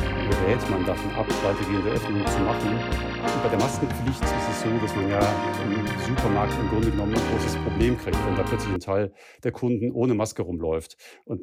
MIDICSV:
0, 0, Header, 1, 5, 480
1, 0, Start_track
1, 0, Key_signature, -3, "major"
1, 0, Tempo, 651466
1, 239, Time_signature, 6, 3, 24, 8
1, 6456, End_track
2, 0, Start_track
2, 0, Title_t, "Tonewheel organ"
2, 0, Program_c, 0, 16
2, 0, Note_on_c, 0, 53, 51
2, 0, Note_on_c, 0, 55, 43
2, 0, Note_on_c, 0, 61, 54
2, 1, Note_on_c, 0, 67, 85
2, 4, Note_on_c, 0, 63, 58
2, 6, Note_on_c, 0, 60, 58
2, 206, Note_off_c, 0, 53, 0
2, 210, Note_off_c, 0, 55, 0
2, 212, Note_off_c, 0, 61, 0
2, 233, Note_off_c, 0, 67, 0
2, 240, Note_off_c, 0, 60, 0
2, 242, Note_on_c, 0, 67, 52
2, 247, Note_on_c, 0, 58, 47
2, 249, Note_on_c, 0, 60, 58
2, 429, Note_on_c, 0, 66, 62
2, 460, Note_off_c, 0, 67, 0
2, 469, Note_off_c, 0, 63, 0
2, 469, Note_on_c, 0, 67, 81
2, 470, Note_off_c, 0, 60, 0
2, 478, Note_on_c, 0, 63, 59
2, 479, Note_off_c, 0, 66, 0
2, 479, Note_on_c, 0, 60, 58
2, 562, Note_off_c, 0, 58, 0
2, 924, Note_off_c, 0, 67, 0
2, 948, Note_off_c, 0, 60, 0
2, 950, Note_on_c, 0, 68, 80
2, 951, Note_off_c, 0, 63, 0
2, 957, Note_on_c, 0, 60, 57
2, 960, Note_on_c, 0, 63, 53
2, 1647, Note_off_c, 0, 60, 0
2, 1649, Note_off_c, 0, 63, 0
2, 1683, Note_on_c, 0, 56, 51
2, 1685, Note_on_c, 0, 60, 46
2, 1685, Note_on_c, 0, 70, 78
2, 1687, Note_on_c, 0, 62, 60
2, 1694, Note_on_c, 0, 65, 61
2, 1695, Note_off_c, 0, 68, 0
2, 2370, Note_off_c, 0, 56, 0
2, 2371, Note_off_c, 0, 60, 0
2, 2373, Note_off_c, 0, 62, 0
2, 2393, Note_on_c, 0, 56, 39
2, 2395, Note_on_c, 0, 62, 44
2, 2396, Note_on_c, 0, 60, 41
2, 2610, Note_off_c, 0, 56, 0
2, 2611, Note_off_c, 0, 70, 0
2, 2612, Note_off_c, 0, 60, 0
2, 2612, Note_off_c, 0, 62, 0
2, 2615, Note_off_c, 0, 65, 0
2, 3107, Note_on_c, 0, 55, 44
2, 3109, Note_on_c, 0, 53, 45
2, 3117, Note_on_c, 0, 74, 54
2, 3351, Note_on_c, 0, 63, 70
2, 3460, Note_off_c, 0, 63, 0
2, 3604, Note_on_c, 0, 65, 72
2, 3771, Note_on_c, 0, 62, 53
2, 3794, Note_off_c, 0, 65, 0
2, 3829, Note_off_c, 0, 62, 0
2, 3837, Note_on_c, 0, 63, 70
2, 4032, Note_off_c, 0, 63, 0
2, 4033, Note_on_c, 0, 66, 57
2, 4056, Note_on_c, 0, 67, 74
2, 4069, Note_off_c, 0, 66, 0
2, 4175, Note_on_c, 0, 65, 71
2, 4190, Note_off_c, 0, 67, 0
2, 4296, Note_off_c, 0, 65, 0
2, 4297, Note_on_c, 0, 67, 82
2, 4521, Note_off_c, 0, 55, 0
2, 4522, Note_off_c, 0, 53, 0
2, 4526, Note_off_c, 0, 74, 0
2, 4543, Note_on_c, 0, 51, 51
2, 4550, Note_on_c, 0, 58, 42
2, 4550, Note_on_c, 0, 74, 54
2, 4705, Note_off_c, 0, 67, 0
2, 4727, Note_on_c, 0, 72, 61
2, 4783, Note_on_c, 0, 70, 89
2, 4787, Note_off_c, 0, 72, 0
2, 4868, Note_off_c, 0, 51, 0
2, 4871, Note_off_c, 0, 58, 0
2, 4871, Note_off_c, 0, 74, 0
2, 5003, Note_off_c, 0, 70, 0
2, 5011, Note_on_c, 0, 70, 85
2, 5241, Note_on_c, 0, 55, 45
2, 5246, Note_off_c, 0, 70, 0
2, 5249, Note_on_c, 0, 67, 78
2, 5250, Note_on_c, 0, 59, 44
2, 5254, Note_on_c, 0, 61, 52
2, 5492, Note_off_c, 0, 67, 0
2, 5500, Note_on_c, 0, 67, 79
2, 5576, Note_off_c, 0, 55, 0
2, 5581, Note_off_c, 0, 59, 0
2, 5583, Note_off_c, 0, 61, 0
2, 5752, Note_on_c, 0, 63, 72
2, 5755, Note_off_c, 0, 67, 0
2, 5860, Note_off_c, 0, 63, 0
2, 5981, Note_on_c, 0, 67, 49
2, 5983, Note_on_c, 0, 58, 45
2, 5984, Note_on_c, 0, 60, 71
2, 6456, Note_off_c, 0, 58, 0
2, 6456, Note_off_c, 0, 60, 0
2, 6456, Note_off_c, 0, 67, 0
2, 6456, End_track
3, 0, Start_track
3, 0, Title_t, "Grand piano"
3, 0, Program_c, 1, 0
3, 0, Control_c, 1, 64, 127
3, 0, Note_on_c, 1, 51, 65
3, 0, Note_on_c, 1, 58, 67
3, 0, Note_on_c, 1, 61, 66
3, 0, Note_on_c, 1, 63, 64
3, 0, Note_on_c, 1, 67, 80
3, 107, Note_off_c, 1, 58, 0
3, 112, Note_off_c, 1, 61, 0
3, 118, Note_off_c, 1, 63, 0
3, 120, Note_off_c, 1, 67, 0
3, 208, Note_off_c, 1, 51, 0
3, 218, Note_on_c, 1, 56, 69
3, 229, Note_on_c, 1, 60, 68
3, 235, Note_on_c, 1, 44, 56
3, 236, Note_on_c, 1, 63, 60
3, 246, Note_on_c, 1, 67, 81
3, 248, Control_c, 1, 64, 0
3, 376, Control_c, 1, 64, 127
3, 825, Note_off_c, 1, 56, 0
3, 830, Note_off_c, 1, 60, 0
3, 834, Note_off_c, 1, 63, 0
3, 839, Note_off_c, 1, 67, 0
3, 926, Note_off_c, 1, 44, 0
3, 940, Note_on_c, 1, 56, 60
3, 950, Note_on_c, 1, 60, 54
3, 956, Note_on_c, 1, 63, 54
3, 967, Note_on_c, 1, 67, 52
3, 1010, Note_off_c, 1, 67, 0
3, 1015, Note_on_c, 1, 68, 66
3, 1546, Note_off_c, 1, 56, 0
3, 1550, Note_off_c, 1, 60, 0
3, 1554, Note_off_c, 1, 63, 0
3, 1583, Note_off_c, 1, 68, 0
3, 1653, Note_on_c, 1, 58, 71
3, 1661, Note_on_c, 1, 62, 68
3, 1666, Note_on_c, 1, 46, 53
3, 1670, Note_on_c, 1, 65, 61
3, 1680, Note_on_c, 1, 67, 62
3, 1687, Control_c, 1, 64, 0
3, 1726, Note_off_c, 1, 67, 0
3, 1729, Note_on_c, 1, 68, 77
3, 1834, Control_c, 1, 64, 127
3, 2262, Note_off_c, 1, 58, 0
3, 2266, Note_off_c, 1, 62, 0
3, 2271, Note_off_c, 1, 65, 0
3, 2300, Note_off_c, 1, 68, 0
3, 2361, Note_off_c, 1, 46, 0
3, 2380, Note_on_c, 1, 58, 68
3, 2388, Note_on_c, 1, 62, 63
3, 2396, Note_on_c, 1, 65, 62
3, 2407, Note_on_c, 1, 68, 78
3, 2985, Note_off_c, 1, 58, 0
3, 2989, Note_off_c, 1, 62, 0
3, 2993, Note_off_c, 1, 65, 0
3, 2999, Note_off_c, 1, 68, 0
3, 3104, Note_on_c, 1, 58, 75
3, 3115, Note_on_c, 1, 62, 67
3, 3117, Note_on_c, 1, 51, 60
3, 3119, Note_on_c, 1, 63, 69
3, 3126, Control_c, 1, 64, 0
3, 3132, Note_on_c, 1, 67, 81
3, 3231, Control_c, 1, 64, 127
3, 3707, Note_off_c, 1, 58, 0
3, 3712, Note_off_c, 1, 62, 0
3, 3715, Note_off_c, 1, 63, 0
3, 3721, Note_off_c, 1, 67, 0
3, 3807, Note_off_c, 1, 51, 0
3, 3821, Note_on_c, 1, 58, 55
3, 3834, Note_on_c, 1, 62, 52
3, 3842, Note_on_c, 1, 63, 53
3, 3851, Note_on_c, 1, 65, 58
3, 4425, Note_off_c, 1, 58, 0
3, 4432, Note_off_c, 1, 62, 0
3, 4436, Note_off_c, 1, 63, 0
3, 4440, Note_off_c, 1, 65, 0
3, 4540, Note_on_c, 1, 58, 64
3, 4545, Note_on_c, 1, 60, 58
3, 4555, Note_on_c, 1, 48, 53
3, 4555, Note_on_c, 1, 63, 63
3, 4564, Note_on_c, 1, 65, 59
3, 4566, Control_c, 1, 64, 0
3, 4607, Note_off_c, 1, 65, 0
3, 4613, Note_on_c, 1, 67, 72
3, 4713, Control_c, 1, 64, 127
3, 5145, Note_off_c, 1, 58, 0
3, 5147, Note_off_c, 1, 60, 0
3, 5152, Note_off_c, 1, 63, 0
3, 5181, Note_off_c, 1, 67, 0
3, 5245, Note_off_c, 1, 48, 0
3, 5260, Note_on_c, 1, 59, 55
3, 5267, Note_on_c, 1, 61, 51
3, 5276, Note_on_c, 1, 51, 54
3, 5279, Note_on_c, 1, 63, 53
3, 5285, Note_on_c, 1, 67, 63
3, 5286, Control_c, 1, 64, 0
3, 5413, Control_c, 1, 64, 127
3, 5864, Note_off_c, 1, 59, 0
3, 5868, Note_off_c, 1, 61, 0
3, 5874, Note_off_c, 1, 63, 0
3, 5877, Note_off_c, 1, 67, 0
3, 5966, Note_off_c, 1, 51, 0
3, 5982, Note_on_c, 1, 56, 65
3, 5990, Note_on_c, 1, 58, 49
3, 5995, Note_on_c, 1, 44, 53
3, 6001, Note_on_c, 1, 63, 62
3, 6003, Note_on_c, 1, 67, 76
3, 6004, Control_c, 1, 64, 0
3, 6038, Note_on_c, 1, 60, 62
3, 6040, Note_off_c, 1, 58, 0
3, 6113, Control_c, 1, 64, 127
3, 6456, Note_off_c, 1, 44, 0
3, 6456, Note_off_c, 1, 56, 0
3, 6456, Note_off_c, 1, 60, 0
3, 6456, Note_off_c, 1, 63, 0
3, 6456, Note_off_c, 1, 67, 0
3, 6456, End_track
4, 0, Start_track
4, 0, Title_t, "Upright bass"
4, 0, Program_c, 2, 32
4, 0, Note_on_c, 2, 31, 85
4, 220, Note_off_c, 2, 31, 0
4, 237, Note_on_c, 2, 32, 93
4, 1407, Note_off_c, 2, 32, 0
4, 1437, Note_on_c, 2, 33, 81
4, 1658, Note_off_c, 2, 33, 0
4, 1677, Note_on_c, 2, 34, 89
4, 2877, Note_off_c, 2, 34, 0
4, 2877, Note_on_c, 2, 38, 76
4, 3097, Note_off_c, 2, 38, 0
4, 3114, Note_on_c, 2, 39, 81
4, 3805, Note_off_c, 2, 39, 0
4, 3833, Note_on_c, 2, 43, 75
4, 4285, Note_off_c, 2, 43, 0
4, 4313, Note_on_c, 2, 35, 77
4, 4535, Note_off_c, 2, 35, 0
4, 4554, Note_on_c, 2, 36, 82
4, 5245, Note_off_c, 2, 36, 0
4, 5273, Note_on_c, 2, 39, 83
4, 5724, Note_off_c, 2, 39, 0
4, 5753, Note_on_c, 2, 31, 81
4, 5975, Note_off_c, 2, 31, 0
4, 5993, Note_on_c, 2, 32, 97
4, 6456, Note_off_c, 2, 32, 0
4, 6456, End_track
5, 0, Start_track
5, 0, Title_t, "Drums"
5, 1, Note_on_c, 9, 42, 35
5, 74, Note_off_c, 9, 42, 0
5, 234, Note_on_c, 9, 42, 79
5, 236, Note_on_c, 9, 36, 88
5, 308, Note_off_c, 9, 42, 0
5, 310, Note_off_c, 9, 36, 0
5, 480, Note_on_c, 9, 42, 42
5, 553, Note_off_c, 9, 42, 0
5, 717, Note_on_c, 9, 42, 41
5, 790, Note_off_c, 9, 42, 0
5, 957, Note_on_c, 9, 42, 60
5, 962, Note_on_c, 9, 38, 96
5, 1030, Note_off_c, 9, 42, 0
5, 1036, Note_off_c, 9, 38, 0
5, 1197, Note_on_c, 9, 42, 42
5, 1270, Note_off_c, 9, 42, 0
5, 1443, Note_on_c, 9, 42, 36
5, 1517, Note_off_c, 9, 42, 0
5, 1672, Note_on_c, 9, 42, 81
5, 1675, Note_on_c, 9, 36, 85
5, 1746, Note_off_c, 9, 42, 0
5, 1748, Note_off_c, 9, 36, 0
5, 1916, Note_on_c, 9, 42, 38
5, 1990, Note_off_c, 9, 42, 0
5, 2153, Note_on_c, 9, 36, 79
5, 2156, Note_on_c, 9, 42, 40
5, 2227, Note_off_c, 9, 36, 0
5, 2229, Note_off_c, 9, 42, 0
5, 2405, Note_on_c, 9, 38, 48
5, 2479, Note_off_c, 9, 38, 0
5, 2643, Note_on_c, 9, 38, 70
5, 2717, Note_off_c, 9, 38, 0
5, 2756, Note_on_c, 9, 45, 61
5, 2830, Note_off_c, 9, 45, 0
5, 2876, Note_on_c, 9, 43, 77
5, 2949, Note_off_c, 9, 43, 0
5, 3001, Note_on_c, 9, 43, 77
5, 3075, Note_off_c, 9, 43, 0
5, 3115, Note_on_c, 9, 36, 80
5, 3115, Note_on_c, 9, 49, 73
5, 3188, Note_off_c, 9, 49, 0
5, 3189, Note_off_c, 9, 36, 0
5, 3357, Note_on_c, 9, 42, 36
5, 3431, Note_off_c, 9, 42, 0
5, 3597, Note_on_c, 9, 42, 39
5, 3671, Note_off_c, 9, 42, 0
5, 3838, Note_on_c, 9, 42, 58
5, 3844, Note_on_c, 9, 38, 90
5, 3912, Note_off_c, 9, 42, 0
5, 3918, Note_off_c, 9, 38, 0
5, 4077, Note_on_c, 9, 42, 41
5, 4151, Note_off_c, 9, 42, 0
5, 4322, Note_on_c, 9, 42, 34
5, 4396, Note_off_c, 9, 42, 0
5, 4554, Note_on_c, 9, 36, 80
5, 4555, Note_on_c, 9, 42, 78
5, 4627, Note_off_c, 9, 36, 0
5, 4628, Note_off_c, 9, 42, 0
5, 4796, Note_on_c, 9, 42, 41
5, 4869, Note_off_c, 9, 42, 0
5, 5029, Note_on_c, 9, 42, 43
5, 5030, Note_on_c, 9, 36, 72
5, 5102, Note_off_c, 9, 42, 0
5, 5103, Note_off_c, 9, 36, 0
5, 5272, Note_on_c, 9, 42, 59
5, 5278, Note_on_c, 9, 38, 93
5, 5346, Note_off_c, 9, 42, 0
5, 5352, Note_off_c, 9, 38, 0
5, 5511, Note_on_c, 9, 42, 42
5, 5585, Note_off_c, 9, 42, 0
5, 5752, Note_on_c, 9, 36, 73
5, 5762, Note_on_c, 9, 42, 35
5, 5826, Note_off_c, 9, 36, 0
5, 5835, Note_off_c, 9, 42, 0
5, 5992, Note_on_c, 9, 42, 77
5, 5993, Note_on_c, 9, 36, 85
5, 6065, Note_off_c, 9, 42, 0
5, 6067, Note_off_c, 9, 36, 0
5, 6236, Note_on_c, 9, 42, 39
5, 6310, Note_off_c, 9, 42, 0
5, 6456, End_track
0, 0, End_of_file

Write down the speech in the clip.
rät man davon ab, weitergehende Öffnungen zu machen. Und bei der Maskenpflicht ist es so, dass man ja im Supermarkt im Grunde genommen ein großes Problem kriegt, wenn da plötzlich ein Teil der Kunden ohne Maske rumläuft und